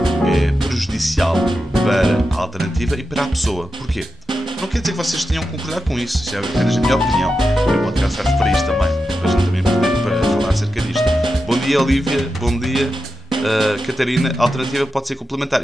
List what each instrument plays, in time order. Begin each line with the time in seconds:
Already playing: grand piano F#3 A#3 C#4
0.04 upright bass D#2, grand piano F4, kick, snare, hi-hat pedal
0.20 grand piano F#3 A#3 C#4 G#4
0.32 upright bass C#2, brush sweep, kick, snare
0.60 upright bass F2, kick, snare, hi-hat pedal
0.89 upright bass D#2, brush sweep, kick, snare
1.17 upright bass F2, kick, snare, hi-hat pedal
1.33 grand piano F#3 A#3 C#4 F4, snare
1.46 upright bass F#2, brush sweep, kick, snare
1.55 upright bass D#2
1.65 upright bass C#2
1.74 upright bass A#2, grand piano F#3 A#3 C#4 F#4, kick, snare, hi-hat pedal
1.92 snare
2.02 upright bass G#2, grand piano F#3 A#3 B3 D#4, snare
2.20 kick
2.31 kick, hi-hat pedal
2.60 high tom
2.76 kick
2.88 kick, hi-hat pedal
3.16 snare
3.32 kick
3.44 kick, hi-hat pedal
3.72 snare
3.89 kick
4.01 hi-hat pedal
4.29 snare
4.46 snare
4.57 snare, hi-hat pedal
4.73 kick
4.85 high tom
5.02 snare
5.13 snare, hi-hat pedal
5.30 kick
5.41 floor tom
5.58 snare
5.69 snare, hi-hat pedal
5.87 kick
5.98 snare
6.15 kick
6.27 snare, hi-hat pedal
6.43 snare
6.54 upright bass B1, grand piano F#3 A#3 C#4 D#4, brush sweep, kick, snare
6.83 upright bass A#1, grand piano B5, kick, snare, hi-hat pedal
6.99 grand piano A5, snare
7.11 upright bass F#1, grand piano A#5, brush sweep, kick, snare
7.29 grand piano F#5
7.39 upright bass G#1, grand piano D#5, kick, snare, hi-hat pedal
7.56 grand piano B4, snare
7.66 upright bass A#1, grand piano F3 G#3 C#4 D4 A#4, brush sweep, kick, snare
7.95 upright bass B1, kick, snare, hi-hat pedal
8.12 muted upright bass stroke, snare
8.24 upright bass C#2, grand piano F5, brush sweep, kick, snare
8.42 grand piano F#5
8.52 upright bass D2, grand piano D5, kick, snare, hi-hat pedal
8.70 grand piano C#5
8.81 upright bass D#2, brush sweep, kick, snare
9.09 upright bass F2, kick, snare, hi-hat pedal
9.24 grand piano F#3 A#3 C#4 F4, snare
9.37 upright bass F#2, brush sweep, kick, snare
9.65 upright bass G#2, grand piano F#3 A#3 C#4 F4, kick, snare, hi-hat pedal
9.82 grand piano D5, snare
9.94 upright bass A#2, brush sweep, kick, snare
10.11 grand piano C#5
10.21 upright bass F#2, grand piano G#3 C#4 D4 F4, kick, snare, hi-hat pedal
10.31 upright bass F2
10.39 upright bass D2, snare
10.50 upright bass G#2, brush sweep, kick, snare
10.78 upright bass A#2, kick, snare, hi-hat pedal
10.95 grand piano D#5, snare
11.06 upright bass D#2, snare
11.24 snare
11.34 kick, hi-hat pedal
11.51 snare
11.62 snare
11.79 high tom
11.91 kick, hi-hat pedal
12.07 snare
12.18 floor tom
12.35 floor tom
12.47 kick, hi-hat pedal
12.63 floor tom
12.75 snare
12.92 snare
13.04 hi-hat pedal
13.31 snare
13.48 snare
13.60 snare, hi-hat pedal
13.77 snare
13.89 snare
14.17 hi-hat pedal, high tom
14.34 high tom
14.46 mid tom
14.62 snare
14.74 snare, hi-hat pedal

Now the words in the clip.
é prejudicial para a alternativa e para a pessoa. Porquê? Não quer dizer que vocês tenham que concordar com isso, isso é apenas a minha opinião. E o podcast serve para isto também, para a gente também poder falar acerca disto. Bom dia, Olivia, bom dia, uh, Catarina. A alternativa pode ser complementar.